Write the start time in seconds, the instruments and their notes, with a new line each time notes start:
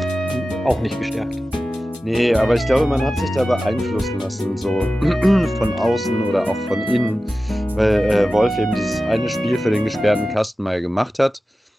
Already playing: upright bass F#2, nylon-string guitar F#3 C#4 E4 A#4, recorder D#5
0.08 closed hi-hat, shaker
0.28 cross-stick, closed hi-hat, shaker
0.49 nylon-string guitar C#4 E4 A#4, kick, closed hi-hat, shaker
0.70 upright bass C#2, nylon-string guitar C#3, kick, closed hi-hat, shaker
0.91 nylon-string guitar C#4 E4 A#4, cross-stick, closed hi-hat, shaker
1.11 closed hi-hat, shaker
1.31 kick, closed hi-hat, shaker
1.52 upright bass E2, nylon-string guitar E3 B3 D#4 G#4, kick, cross-stick, closed hi-hat, shaker
1.73 closed hi-hat, shaker
1.93 closed hi-hat, shaker
2.14 nylon-string guitar B3 D#4 G#4, kick, cross-stick, closed hi-hat, shaker
2.34 upright bass B1, nylon-string guitar B2, recorder D#5, kick, closed hi-hat, shaker
2.56 recorder F5, closed hi-hat, shaker
2.60 recorder E5
2.76 nylon-string guitar B3 D#4 G#4, recorder F#5, cross-stick, closed hi-hat, shaker
2.96 kick, closed hi-hat, shaker
3.00 recorder G#5
3.16 upright bass F#2, nylon-string guitar F#3 C#4 E4 A#4, recorder A#5, kick, closed hi-hat, shaker
3.37 recorder F#5, closed hi-hat, shaker
3.58 cross-stick, closed hi-hat, shaker
3.62 recorder C#5
3.78 nylon-string guitar B3 F#4 A#4, recorder A#4, kick, closed hi-hat, shaker
3.99 upright bass G#2, nylon-string guitar G#3, recorder B4, kick, closed hi-hat, shaker
4.19 cross-stick, closed hi-hat, shaker
4.39 nylon-string guitar B3 F#4 A#4, closed hi-hat, shaker
4.61 recorder B4, kick, closed hi-hat, shaker
4.80 upright bass B1, nylon-string guitar B2 A#3 D#4 F#4, shaker
5.01 recorder E5, shaker
5.09 recorder D#5
5.22 shaker
5.43 nylon-string guitar A#3 D#4 F#4, recorder C#5, shaker
5.63 upright bass F#2, nylon-string guitar F#3, shaker
5.84 recorder B4, shaker
6.04 nylon-string guitar A#3 D#4 F#4, shaker
6.25 recorder B4, shaker
6.32 recorder A#4
6.45 upright bass E2, nylon-string guitar E3 G#3 B3 D#4, recorder B4, shaker
6.66 recorder E5, shaker
6.87 nylon-string guitar G#3 B3 D#4, shaker
7.07 shaker
7.28 upright bass B1, nylon-string guitar B2, shaker
7.49 nylon-string guitar G#3 B3 D#4, shaker
7.69 shaker
7.90 recorder D#5, shaker
8.10 upright bass G#1, nylon-string guitar G#2 F#3 B3 D#4, shaker
8.31 recorder F#5, shaker
8.50 shaker
8.71 nylon-string guitar F#3 B3 D#4, recorder D#5, shaker
8.92 upright bass D#2, nylon-string guitar D#3, shaker
9.13 recorder C#5, shaker
9.33 nylon-string guitar F#3 B3 D#4, shaker
9.52 nylon-string guitar F3 B3 D#4, recorder B4, shaker
9.73 upright bass C#2, nylon-string guitar C#3, recorder C#5, shaker
9.93 nylon-string guitar F3 B3 D#4, recorder F#5, shaker
9.98 recorder F5
10.14 nylon-string guitar F3 B3 D#4, shaker